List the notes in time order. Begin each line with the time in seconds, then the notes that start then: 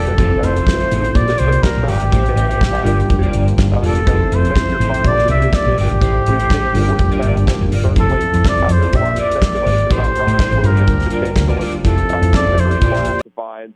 Already playing: E1 F3 G3 A#3 D4 F4 G4 A4 A#4
0.06 muted clean electric guitar stroke, closed hi-hat
0.17 F1 F3 A3 C4 E4 A4, kick, closed hi-hat
0.31 muted clean electric guitar stroke
0.42 F1 C4 E4 A4 C5, closed hi-hat
0.56 C4 E4 A4, closed hi-hat
0.67 muted clean electric guitar stroke, kick, snare
0.80 C4 E4 A4, closed hi-hat
0.91 A1 C4 E4 A4, closed hi-hat
1.04 muted clean electric guitar stroke, closed hi-hat
1.14 A#1 D3 A#3 F4 G4 D5, muted clean electric guitar stroke, kick, closed hi-hat
1.27 G4 A#4 D5, snare, closed hi-hat
1.38 C2 G4 A#4 C5 D5, closed hi-hat
1.52 muted clean electric guitar stroke, closed hi-hat
1.63 A#4, muted clean electric guitar stroke, kick, snare
1.76 A#1, muted clean electric guitar stroke
1.87 G1 G4 A#4 D5, open hi-hat
2.00 G#1, muted clean electric guitar stroke, closed hi-hat
2.12 A1 C3 A3 E4 G4 C5 E5, kick, closed hi-hat
2.25 muted clean electric guitar stroke, closed hi-hat
2.35 A1 G4 C5 E5, closed hi-hat
2.48 G4 C5 E5, closed hi-hat
2.60 muted clean electric guitar stroke, kick, snare
2.72 G4 C5 E5, closed hi-hat
2.83 G1 F3 G3 A#3 D4 F4 A#4 D5, closed hi-hat
2.97 muted clean electric guitar stroke, closed hi-hat
3.08 F1, muted clean electric guitar stroke, kick, closed hi-hat
3.22 F4 A#4 D5, closed hi-hat
3.33 G1 F4 A#4 D5, closed hi-hat
3.46 muted clean electric guitar stroke, closed hi-hat
3.58 G1, muted clean electric guitar stroke, kick, snare
3.71 muted clean electric guitar stroke
3.82 E1 F4 A4 A#4 D5, open hi-hat
3.95 muted clean electric guitar stroke, closed hi-hat
4.06 F1 F3 A3 C4 E4 A4, kick, closed hi-hat
4.20 muted clean electric guitar stroke
4.31 F1 C4 E4 A4 C5, closed hi-hat
4.44 C4 E4 A4, closed hi-hat
4.56 kick, snare
4.68 C4 E4 A4, closed hi-hat
4.79 A1 C4 E4 A4, closed hi-hat
4.92 muted clean electric guitar stroke, closed hi-hat
5.02 A#1 D3 A#3 F4 G4 D5, muted clean electric guitar stroke, kick, closed hi-hat
5.07 D5
5.16 G4 A#4 D5, snare, closed hi-hat
5.27 C2 G4 A#4 D5 E5, closed hi-hat
5.41 muted clean electric guitar stroke, closed hi-hat
5.52 D5, muted clean electric guitar stroke, kick, snare
5.66 A#1, muted clean electric guitar stroke
5.77 G1 G4 A#4 D5, open hi-hat
5.89 G#1, muted clean electric guitar stroke, closed hi-hat
6.00 A1 C3 A3 E4 G4 C5, kick, closed hi-hat
6.15 muted clean electric guitar stroke
6.26 A1 E4 G4 C5, closed hi-hat
6.39 E4 G4 C5, closed hi-hat
6.50 kick, snare
6.64 E4 G4 C5
6.72 G1 F3 G3 A#3 D4 F4 A4, open hi-hat
6.77 A#4 D5
6.81 A#4
6.88 muted clean electric guitar stroke, closed hi-hat
6.99 F1, muted clean electric guitar stroke, kick, closed hi-hat
7.11 F4 A#4 D5, closed hi-hat
7.22 G1 F4 A#4 D5, closed hi-hat
7.36 G1, muted clean electric guitar stroke, closed hi-hat
7.47 muted clean electric guitar stroke, kick, snare
7.61 F1, muted clean electric guitar stroke
7.71 G1 F4 A#4 D5, open hi-hat
7.84 E1, muted clean electric guitar stroke, closed hi-hat
7.94 F1 F3 A3 C4 E4 G#4 A4, kick, closed hi-hat
7.99 A4
8.03 A4
8.09 muted clean electric guitar stroke, closed hi-hat
8.20 muted clean electric guitar stroke, closed hi-hat
8.33 F2 C4 E4 A4, closed hi-hat
8.44 C4 E4 A4 D5, kick, snare
8.57 F1, muted clean electric guitar stroke, closed hi-hat
8.68 F2 C5, muted clean electric guitar stroke, closed hi-hat
8.82 C4 E4 A4, closed hi-hat
8.92 A#1 D3 A#3 F4 G4 D5, muted clean electric guitar stroke, kick, closed hi-hat
8.96 E5
9.05 muted clean electric guitar stroke, closed hi-hat
9.16 G4 A#4 D5, closed hi-hat
9.20 D5
9.31 muted clean electric guitar stroke, closed hi-hat
9.42 D5, muted clean electric guitar stroke, kick, snare
9.55 G4 A#4 D5, closed hi-hat
9.66 G#1 G4 A#4 D5, open hi-hat
9.78 muted clean electric guitar stroke, closed hi-hat
9.90 A1 C3 A3 E4 G4 A#4 C5, kick, closed hi-hat
9.97 C5
10.03 muted clean electric guitar stroke, closed hi-hat
10.14 muted clean electric guitar stroke, closed hi-hat
10.27 A2 E4 G4 C5, closed hi-hat
10.38 E4 G4 C5, kick, snare
10.52 A1, muted clean electric guitar stroke, closed hi-hat
10.62 G2 F3 G3 A#3 D4 F4 A#4, muted clean electric guitar stroke, closed hi-hat
10.66 A#4
10.76 F4 A#4 D5, closed hi-hat
10.87 D2, muted clean electric guitar stroke, kick, closed hi-hat
11.00 muted clean electric guitar stroke, snare, closed hi-hat
11.10 F4 A#4 D5, closed hi-hat
11.25 muted clean electric guitar stroke, closed hi-hat
11.35 D2, muted clean electric guitar stroke, kick, snare
11.48 F4 A#4 D5, closed hi-hat
11.59 F4 A#4 D5, open hi-hat
11.72 muted clean electric guitar stroke, closed hi-hat
11.83 F1 F3 A3 C4 E4 A4, kick, closed hi-hat
11.98 muted clean electric guitar stroke, closed hi-hat
12.09 muted clean electric guitar stroke, closed hi-hat
12.21 F2 C4 E4 A4, closed hi-hat
12.32 C4 E4 A4 D5, kick, snare
12.45 F1, muted clean electric guitar stroke
12.56 F2, muted clean electric guitar stroke, closed hi-hat
12.60 C5
12.69 C4 E4 A4, closed hi-hat
12.80 A#1 D3 A#3 F4 G4 D5, kick, closed hi-hat
12.95 muted clean electric guitar stroke, snare, closed hi-hat
13.05 muted clean electric guitar stroke, closed hi-hat
13.19 D5